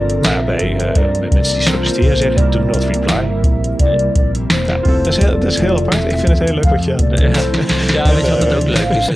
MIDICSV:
0, 0, Header, 1, 7, 480
1, 0, Start_track
1, 0, Tempo, 710059
1, 1603, Time_signature, 4, 2, 24, 8
1, 6141, End_track
2, 0, Start_track
2, 0, Title_t, "Soft synth lead"
2, 0, Program_c, 0, 80
2, 0, Note_on_c, 0, 74, 86
2, 165, Note_on_c, 0, 76, 92
2, 175, Note_off_c, 0, 74, 0
2, 655, Note_on_c, 0, 74, 95
2, 665, Note_off_c, 0, 76, 0
2, 883, Note_off_c, 0, 74, 0
2, 887, Note_on_c, 0, 74, 90
2, 1126, Note_on_c, 0, 72, 96
2, 1136, Note_off_c, 0, 74, 0
2, 1601, Note_on_c, 0, 74, 92
2, 1611, Note_off_c, 0, 72, 0
2, 2082, Note_off_c, 0, 74, 0
2, 2085, Note_on_c, 0, 76, 98
2, 2537, Note_off_c, 0, 76, 0
2, 2567, Note_on_c, 0, 74, 97
2, 2788, Note_off_c, 0, 74, 0
2, 2819, Note_on_c, 0, 74, 88
2, 2914, Note_off_c, 0, 74, 0
2, 3050, Note_on_c, 0, 72, 91
2, 3536, Note_on_c, 0, 74, 94
2, 3546, Note_off_c, 0, 72, 0
2, 4009, Note_off_c, 0, 74, 0
2, 4017, Note_on_c, 0, 76, 102
2, 4463, Note_off_c, 0, 76, 0
2, 4490, Note_on_c, 0, 77, 111
2, 4584, Note_off_c, 0, 77, 0
2, 4741, Note_on_c, 0, 74, 94
2, 4984, Note_on_c, 0, 72, 93
2, 4995, Note_off_c, 0, 74, 0
2, 5441, Note_off_c, 0, 72, 0
2, 5445, Note_on_c, 0, 74, 91
2, 5934, Note_on_c, 0, 77, 102
2, 5944, Note_off_c, 0, 74, 0
2, 6141, Note_off_c, 0, 77, 0
2, 6141, End_track
3, 0, Start_track
3, 0, Title_t, "Synth keys"
3, 0, Program_c, 1, 88
3, 0, Control_c, 1, 64, 127
3, 0, Note_on_c, 1, 60, 61
3, 0, Note_on_c, 1, 65, 65
3, 0, Note_on_c, 1, 69, 68
3, 0, Note_on_c, 1, 70, 68
3, 1088, Note_off_c, 1, 69, 0
3, 1093, Note_off_c, 1, 60, 0
3, 1099, Note_off_c, 1, 65, 0
3, 1104, Note_off_c, 1, 70, 0
3, 1121, Note_on_c, 1, 69, 49
3, 1126, Note_on_c, 1, 60, 44
3, 1132, Note_on_c, 1, 65, 44
3, 1136, Note_on_c, 1, 70, 54
3, 1591, Note_on_c, 1, 55, 69
3, 1594, Note_off_c, 1, 60, 0
3, 1602, Note_off_c, 1, 69, 0
3, 1602, Note_on_c, 1, 60, 65
3, 1608, Note_off_c, 1, 65, 0
3, 1609, Note_off_c, 1, 70, 0
3, 1613, Control_c, 1, 64, 0
3, 1615, Note_on_c, 1, 64, 61
3, 1625, Note_on_c, 1, 70, 72
3, 1732, Control_c, 1, 64, 127
3, 3250, Note_off_c, 1, 55, 0
3, 3255, Note_off_c, 1, 60, 0
3, 3262, Note_off_c, 1, 64, 0
3, 3263, Note_on_c, 1, 65, 67
3, 3267, Note_off_c, 1, 70, 0
3, 3276, Note_on_c, 1, 60, 60
3, 3293, Control_c, 1, 64, 0
3, 3299, Note_on_c, 1, 69, 75
3, 3396, Control_c, 1, 64, 127
3, 4926, Note_off_c, 1, 65, 0
3, 4932, Note_off_c, 1, 60, 0
3, 4944, Note_off_c, 1, 69, 0
3, 4957, Note_on_c, 1, 53, 46
3, 4961, Note_on_c, 1, 60, 43
3, 4967, Note_on_c, 1, 64, 44
3, 4971, Note_on_c, 1, 69, 50
3, 5421, Note_off_c, 1, 53, 0
3, 5429, Note_on_c, 1, 53, 68
3, 5442, Note_off_c, 1, 60, 0
3, 5442, Note_on_c, 1, 62, 60
3, 5445, Note_off_c, 1, 64, 0
3, 5447, Note_off_c, 1, 69, 0
3, 5451, Note_on_c, 1, 52, 63
3, 5452, Control_c, 1, 64, 0
3, 5461, Note_on_c, 1, 72, 76
3, 5557, Control_c, 1, 64, 127
3, 6141, Note_off_c, 1, 52, 0
3, 6141, Note_off_c, 1, 53, 0
3, 6141, Note_off_c, 1, 62, 0
3, 6141, Note_off_c, 1, 72, 0
3, 6141, End_track
4, 0, Start_track
4, 0, Title_t, "Clean electric guitar"
4, 0, Program_c, 2, 27
4, 0, Note_on_c, 2, 53, 58
4, 0, Note_on_c, 2, 60, 55
4, 0, Note_on_c, 2, 62, 60
4, 0, Note_on_c, 2, 70, 68
4, 283, Note_off_c, 2, 70, 0
4, 290, Note_off_c, 2, 53, 0
4, 291, Note_on_c, 2, 70, 51
4, 296, Note_off_c, 2, 60, 0
4, 298, Note_off_c, 2, 62, 0
4, 306, Note_on_c, 2, 62, 49
4, 311, Note_on_c, 2, 60, 46
4, 318, Note_on_c, 2, 53, 46
4, 630, Note_off_c, 2, 53, 0
4, 638, Note_on_c, 2, 53, 63
4, 641, Note_off_c, 2, 70, 0
4, 642, Note_off_c, 2, 60, 0
4, 646, Note_off_c, 2, 62, 0
4, 651, Note_on_c, 2, 60, 62
4, 654, Note_on_c, 2, 62, 64
4, 664, Note_on_c, 2, 70, 64
4, 1004, Note_off_c, 2, 70, 0
4, 1012, Note_on_c, 2, 70, 55
4, 1013, Note_off_c, 2, 53, 0
4, 1016, Note_off_c, 2, 62, 0
4, 1019, Note_off_c, 2, 60, 0
4, 1024, Note_on_c, 2, 62, 47
4, 1032, Note_on_c, 2, 60, 43
4, 1038, Note_on_c, 2, 53, 46
4, 1248, Note_off_c, 2, 70, 0
4, 1256, Note_off_c, 2, 62, 0
4, 1256, Note_on_c, 2, 70, 59
4, 1263, Note_off_c, 2, 60, 0
4, 1265, Note_on_c, 2, 62, 53
4, 1267, Note_off_c, 2, 53, 0
4, 1275, Note_on_c, 2, 60, 48
4, 1280, Note_on_c, 2, 53, 45
4, 1600, Note_on_c, 2, 48, 80
4, 1601, Note_off_c, 2, 53, 0
4, 1604, Note_off_c, 2, 70, 0
4, 1604, Note_on_c, 2, 55, 87
4, 1606, Note_off_c, 2, 60, 0
4, 1608, Note_off_c, 2, 62, 0
4, 1609, Note_on_c, 2, 58, 84
4, 1614, Note_on_c, 2, 64, 94
4, 1839, Note_off_c, 2, 48, 0
4, 1844, Note_off_c, 2, 55, 0
4, 1846, Note_off_c, 2, 58, 0
4, 1847, Note_on_c, 2, 48, 62
4, 1849, Note_off_c, 2, 64, 0
4, 1858, Note_on_c, 2, 55, 64
4, 1865, Note_on_c, 2, 58, 59
4, 1873, Note_on_c, 2, 64, 70
4, 2207, Note_off_c, 2, 64, 0
4, 2215, Note_on_c, 2, 64, 53
4, 2217, Note_off_c, 2, 48, 0
4, 2219, Note_off_c, 2, 58, 0
4, 2223, Note_off_c, 2, 55, 0
4, 2227, Note_on_c, 2, 58, 47
4, 2238, Note_on_c, 2, 55, 42
4, 2561, Note_on_c, 2, 48, 56
4, 2563, Note_off_c, 2, 64, 0
4, 2565, Note_off_c, 2, 55, 0
4, 2569, Note_off_c, 2, 58, 0
4, 2573, Note_on_c, 2, 55, 58
4, 2585, Note_on_c, 2, 58, 60
4, 2589, Note_on_c, 2, 64, 64
4, 2930, Note_off_c, 2, 64, 0
4, 2934, Note_off_c, 2, 48, 0
4, 2938, Note_on_c, 2, 64, 52
4, 2940, Note_off_c, 2, 55, 0
4, 2942, Note_off_c, 2, 58, 0
4, 2951, Note_on_c, 2, 58, 49
4, 2960, Note_on_c, 2, 55, 47
4, 3173, Note_off_c, 2, 64, 0
4, 3181, Note_on_c, 2, 64, 55
4, 3183, Note_off_c, 2, 58, 0
4, 3187, Note_off_c, 2, 55, 0
4, 3194, Note_on_c, 2, 58, 52
4, 3204, Note_on_c, 2, 55, 46
4, 3286, Note_off_c, 2, 64, 0
4, 3288, Note_on_c, 2, 53, 68
4, 3290, Note_off_c, 2, 55, 0
4, 3292, Note_off_c, 2, 58, 0
4, 3293, Note_on_c, 2, 57, 77
4, 3302, Note_on_c, 2, 60, 81
4, 3306, Note_on_c, 2, 64, 79
4, 3757, Note_off_c, 2, 53, 0
4, 3760, Note_on_c, 2, 53, 59
4, 3766, Note_off_c, 2, 57, 0
4, 3768, Note_on_c, 2, 57, 65
4, 3777, Note_off_c, 2, 60, 0
4, 3779, Note_off_c, 2, 64, 0
4, 3780, Note_on_c, 2, 60, 62
4, 3782, Note_on_c, 2, 64, 70
4, 4124, Note_off_c, 2, 64, 0
4, 4132, Note_on_c, 2, 64, 55
4, 4133, Note_off_c, 2, 53, 0
4, 4138, Note_off_c, 2, 57, 0
4, 4138, Note_off_c, 2, 60, 0
4, 4146, Note_on_c, 2, 60, 46
4, 4158, Note_on_c, 2, 57, 42
4, 4478, Note_on_c, 2, 53, 58
4, 4481, Note_off_c, 2, 64, 0
4, 4482, Note_off_c, 2, 57, 0
4, 4489, Note_off_c, 2, 60, 0
4, 4490, Note_on_c, 2, 57, 57
4, 4498, Note_on_c, 2, 60, 60
4, 4849, Note_on_c, 2, 64, 54
4, 4852, Note_off_c, 2, 53, 0
4, 4856, Note_off_c, 2, 60, 0
4, 4858, Note_off_c, 2, 57, 0
4, 4864, Note_on_c, 2, 60, 48
4, 4878, Note_on_c, 2, 57, 42
4, 5080, Note_off_c, 2, 64, 0
4, 5088, Note_on_c, 2, 64, 60
4, 5093, Note_off_c, 2, 60, 0
4, 5101, Note_on_c, 2, 60, 49
4, 5106, Note_off_c, 2, 57, 0
4, 5114, Note_on_c, 2, 57, 42
4, 5439, Note_off_c, 2, 64, 0
4, 5443, Note_off_c, 2, 57, 0
4, 5446, Note_off_c, 2, 60, 0
4, 5446, Note_on_c, 2, 50, 79
4, 5446, Note_on_c, 2, 53, 85
4, 5456, Note_on_c, 2, 60, 79
4, 5458, Note_on_c, 2, 64, 84
4, 5677, Note_off_c, 2, 50, 0
4, 5684, Note_off_c, 2, 53, 0
4, 5685, Note_on_c, 2, 50, 56
4, 5689, Note_off_c, 2, 60, 0
4, 5690, Note_off_c, 2, 64, 0
4, 5695, Note_on_c, 2, 53, 60
4, 5705, Note_on_c, 2, 60, 61
4, 5713, Note_on_c, 2, 64, 67
4, 6056, Note_off_c, 2, 50, 0
4, 6061, Note_off_c, 2, 53, 0
4, 6066, Note_off_c, 2, 60, 0
4, 6069, Note_off_c, 2, 64, 0
4, 6077, Note_on_c, 2, 60, 47
4, 6088, Note_on_c, 2, 53, 42
4, 6141, Note_off_c, 2, 53, 0
4, 6141, Note_off_c, 2, 60, 0
4, 6141, End_track
5, 0, Start_track
5, 0, Title_t, "Ambient pad"
5, 0, Program_c, 3, 92
5, 0, Note_on_c, 3, 48, 82
5, 0, Note_on_c, 3, 55, 68
5, 0, Note_on_c, 3, 58, 71
5, 0, Note_on_c, 3, 65, 86
5, 1579, Note_off_c, 3, 55, 0
5, 1582, Note_off_c, 3, 65, 0
5, 1602, Note_on_c, 3, 64, 86
5, 3251, Note_off_c, 3, 48, 0
5, 3252, Note_off_c, 3, 58, 0
5, 3265, Note_off_c, 3, 64, 0
5, 3290, Note_on_c, 3, 69, 88
5, 3292, Note_on_c, 3, 48, 81
5, 3295, Note_on_c, 3, 57, 76
5, 5424, Note_off_c, 3, 69, 0
5, 5426, Note_off_c, 3, 48, 0
5, 5427, Note_off_c, 3, 57, 0
5, 5453, Note_on_c, 3, 48, 73
5, 5455, Note_on_c, 3, 50, 73
5, 5458, Note_on_c, 3, 62, 87
5, 6141, Note_off_c, 3, 48, 0
5, 6141, Note_off_c, 3, 50, 0
5, 6141, Note_off_c, 3, 62, 0
5, 6141, End_track
6, 0, Start_track
6, 0, Title_t, "Fretless electric bass"
6, 0, Program_c, 4, 35
6, 0, Note_on_c, 4, 31, 93
6, 119, Note_off_c, 4, 31, 0
6, 171, Note_on_c, 4, 34, 94
6, 360, Note_off_c, 4, 34, 0
6, 411, Note_on_c, 4, 31, 89
6, 600, Note_off_c, 4, 31, 0
6, 648, Note_on_c, 4, 43, 100
6, 838, Note_off_c, 4, 43, 0
6, 890, Note_on_c, 4, 36, 86
6, 1271, Note_off_c, 4, 36, 0
6, 1369, Note_on_c, 4, 34, 91
6, 1606, Note_off_c, 4, 34, 0
6, 1606, Note_on_c, 4, 36, 107
6, 1797, Note_off_c, 4, 36, 0
6, 1847, Note_on_c, 4, 36, 97
6, 2089, Note_on_c, 4, 31, 83
6, 2099, Note_off_c, 4, 36, 0
6, 2324, Note_off_c, 4, 31, 0
6, 2324, Note_on_c, 4, 34, 96
6, 2516, Note_off_c, 4, 34, 0
6, 2566, Note_on_c, 4, 36, 90
6, 2757, Note_off_c, 4, 36, 0
6, 2811, Note_on_c, 4, 34, 81
6, 3000, Note_off_c, 4, 34, 0
6, 3040, Note_on_c, 4, 28, 94
6, 3233, Note_off_c, 4, 28, 0
6, 3284, Note_on_c, 4, 29, 88
6, 3475, Note_off_c, 4, 29, 0
6, 3524, Note_on_c, 4, 29, 100
6, 3716, Note_off_c, 4, 29, 0
6, 3768, Note_on_c, 4, 29, 99
6, 3958, Note_off_c, 4, 29, 0
6, 4003, Note_on_c, 4, 28, 93
6, 4195, Note_off_c, 4, 28, 0
6, 4243, Note_on_c, 4, 40, 97
6, 4435, Note_off_c, 4, 40, 0
6, 4487, Note_on_c, 4, 41, 100
6, 4677, Note_off_c, 4, 41, 0
6, 4731, Note_on_c, 4, 36, 85
6, 5111, Note_off_c, 4, 36, 0
6, 5205, Note_on_c, 4, 36, 84
6, 5396, Note_off_c, 4, 36, 0
6, 5445, Note_on_c, 4, 38, 104
6, 5636, Note_off_c, 4, 38, 0
6, 5684, Note_on_c, 4, 38, 96
6, 5927, Note_off_c, 4, 38, 0
6, 5927, Note_on_c, 4, 33, 90
6, 6117, Note_off_c, 4, 33, 0
6, 6141, End_track
7, 0, Start_track
7, 0, Title_t, "Drums"
7, 64, Note_on_c, 9, 42, 50
7, 132, Note_off_c, 9, 42, 0
7, 157, Note_on_c, 9, 54, 89
7, 166, Note_on_c, 9, 38, 106
7, 166, Note_on_c, 9, 42, 91
7, 225, Note_off_c, 9, 54, 0
7, 234, Note_off_c, 9, 38, 0
7, 234, Note_off_c, 9, 42, 0
7, 401, Note_on_c, 9, 42, 73
7, 469, Note_off_c, 9, 42, 0
7, 539, Note_on_c, 9, 42, 47
7, 606, Note_off_c, 9, 42, 0
7, 645, Note_on_c, 9, 42, 81
7, 646, Note_on_c, 9, 36, 86
7, 712, Note_off_c, 9, 42, 0
7, 714, Note_off_c, 9, 36, 0
7, 776, Note_on_c, 9, 42, 35
7, 843, Note_off_c, 9, 42, 0
7, 891, Note_on_c, 9, 36, 90
7, 892, Note_on_c, 9, 42, 76
7, 958, Note_off_c, 9, 36, 0
7, 959, Note_off_c, 9, 42, 0
7, 1022, Note_on_c, 9, 42, 50
7, 1089, Note_off_c, 9, 42, 0
7, 1126, Note_on_c, 9, 38, 111
7, 1126, Note_on_c, 9, 54, 84
7, 1129, Note_on_c, 9, 42, 76
7, 1194, Note_off_c, 9, 38, 0
7, 1194, Note_off_c, 9, 54, 0
7, 1196, Note_off_c, 9, 42, 0
7, 1259, Note_on_c, 9, 38, 35
7, 1327, Note_off_c, 9, 38, 0
7, 1366, Note_on_c, 9, 36, 95
7, 1367, Note_on_c, 9, 46, 51
7, 1434, Note_off_c, 9, 36, 0
7, 1435, Note_off_c, 9, 46, 0
7, 1497, Note_on_c, 9, 42, 55
7, 1565, Note_off_c, 9, 42, 0
7, 1606, Note_on_c, 9, 36, 104
7, 1608, Note_on_c, 9, 42, 100
7, 1673, Note_off_c, 9, 36, 0
7, 1676, Note_off_c, 9, 42, 0
7, 1850, Note_on_c, 9, 42, 81
7, 1918, Note_off_c, 9, 42, 0
7, 1986, Note_on_c, 9, 42, 54
7, 2054, Note_off_c, 9, 42, 0
7, 2083, Note_on_c, 9, 54, 86
7, 2087, Note_on_c, 9, 38, 103
7, 2087, Note_on_c, 9, 42, 85
7, 2150, Note_off_c, 9, 54, 0
7, 2154, Note_off_c, 9, 38, 0
7, 2155, Note_off_c, 9, 42, 0
7, 2324, Note_on_c, 9, 36, 108
7, 2325, Note_on_c, 9, 42, 75
7, 2391, Note_off_c, 9, 36, 0
7, 2393, Note_off_c, 9, 42, 0
7, 2462, Note_on_c, 9, 42, 46
7, 2530, Note_off_c, 9, 42, 0
7, 2565, Note_on_c, 9, 42, 83
7, 2567, Note_on_c, 9, 36, 88
7, 2633, Note_off_c, 9, 42, 0
7, 2635, Note_off_c, 9, 36, 0
7, 2699, Note_on_c, 9, 42, 36
7, 2766, Note_off_c, 9, 42, 0
7, 2809, Note_on_c, 9, 42, 72
7, 2810, Note_on_c, 9, 36, 92
7, 2876, Note_off_c, 9, 42, 0
7, 2878, Note_off_c, 9, 36, 0
7, 2940, Note_on_c, 9, 42, 46
7, 3007, Note_off_c, 9, 42, 0
7, 3042, Note_on_c, 9, 38, 108
7, 3044, Note_on_c, 9, 42, 72
7, 3052, Note_on_c, 9, 54, 85
7, 3109, Note_off_c, 9, 38, 0
7, 3112, Note_off_c, 9, 42, 0
7, 3119, Note_off_c, 9, 54, 0
7, 3174, Note_on_c, 9, 38, 37
7, 3241, Note_off_c, 9, 38, 0
7, 3278, Note_on_c, 9, 46, 48
7, 3284, Note_on_c, 9, 36, 94
7, 3346, Note_off_c, 9, 46, 0
7, 3351, Note_off_c, 9, 36, 0
7, 3412, Note_on_c, 9, 42, 56
7, 3480, Note_off_c, 9, 42, 0
7, 3524, Note_on_c, 9, 36, 98
7, 3524, Note_on_c, 9, 42, 100
7, 3591, Note_off_c, 9, 42, 0
7, 3592, Note_off_c, 9, 36, 0
7, 3768, Note_on_c, 9, 42, 74
7, 3835, Note_off_c, 9, 42, 0
7, 3906, Note_on_c, 9, 42, 51
7, 3974, Note_off_c, 9, 42, 0
7, 4001, Note_on_c, 9, 38, 108
7, 4001, Note_on_c, 9, 42, 89
7, 4005, Note_on_c, 9, 54, 88
7, 4068, Note_off_c, 9, 38, 0
7, 4069, Note_off_c, 9, 42, 0
7, 4072, Note_off_c, 9, 54, 0
7, 4126, Note_on_c, 9, 42, 33
7, 4194, Note_off_c, 9, 42, 0
7, 4239, Note_on_c, 9, 42, 75
7, 4241, Note_on_c, 9, 36, 102
7, 4306, Note_off_c, 9, 42, 0
7, 4308, Note_off_c, 9, 36, 0
7, 4377, Note_on_c, 9, 42, 50
7, 4444, Note_off_c, 9, 42, 0
7, 4483, Note_on_c, 9, 42, 79
7, 4485, Note_on_c, 9, 36, 93
7, 4550, Note_off_c, 9, 42, 0
7, 4553, Note_off_c, 9, 36, 0
7, 4615, Note_on_c, 9, 42, 35
7, 4682, Note_off_c, 9, 42, 0
7, 4725, Note_on_c, 9, 42, 74
7, 4728, Note_on_c, 9, 36, 94
7, 4793, Note_off_c, 9, 42, 0
7, 4795, Note_off_c, 9, 36, 0
7, 4853, Note_on_c, 9, 42, 48
7, 4857, Note_on_c, 9, 36, 78
7, 4921, Note_off_c, 9, 42, 0
7, 4924, Note_off_c, 9, 36, 0
7, 4964, Note_on_c, 9, 38, 56
7, 4964, Note_on_c, 9, 42, 73
7, 4968, Note_on_c, 9, 54, 82
7, 5031, Note_off_c, 9, 38, 0
7, 5032, Note_off_c, 9, 42, 0
7, 5036, Note_off_c, 9, 54, 0
7, 5096, Note_on_c, 9, 38, 70
7, 5096, Note_on_c, 9, 42, 39
7, 5163, Note_off_c, 9, 42, 0
7, 5164, Note_off_c, 9, 38, 0
7, 5199, Note_on_c, 9, 42, 67
7, 5201, Note_on_c, 9, 38, 84
7, 5266, Note_off_c, 9, 42, 0
7, 5269, Note_off_c, 9, 38, 0
7, 5330, Note_on_c, 9, 42, 57
7, 5334, Note_on_c, 9, 38, 89
7, 5398, Note_off_c, 9, 42, 0
7, 5402, Note_off_c, 9, 38, 0
7, 5444, Note_on_c, 9, 36, 97
7, 5445, Note_on_c, 9, 49, 75
7, 5511, Note_off_c, 9, 36, 0
7, 5512, Note_off_c, 9, 49, 0
7, 5688, Note_on_c, 9, 42, 80
7, 5756, Note_off_c, 9, 42, 0
7, 5822, Note_on_c, 9, 42, 54
7, 5889, Note_off_c, 9, 42, 0
7, 5920, Note_on_c, 9, 38, 99
7, 5920, Note_on_c, 9, 42, 92
7, 5923, Note_on_c, 9, 54, 91
7, 5987, Note_off_c, 9, 38, 0
7, 5988, Note_off_c, 9, 42, 0
7, 5991, Note_off_c, 9, 54, 0
7, 6141, End_track
0, 0, End_of_file